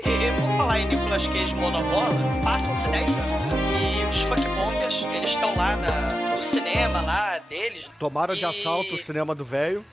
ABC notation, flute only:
X:1
M:4/4
L:1/8
Q:1/4=139
K:Cm
V:1 name="Flute"
z e6 g | z g6 a | z e6 g | z f6 e |
z8 |]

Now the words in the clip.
e, e- e por falar em Nicolas Cage monobola, passam-se 10 anos, né? E os fuckbombers, eles estão lá na, no cinema lá deles. Tomaram de E- assalto o cinema do velho.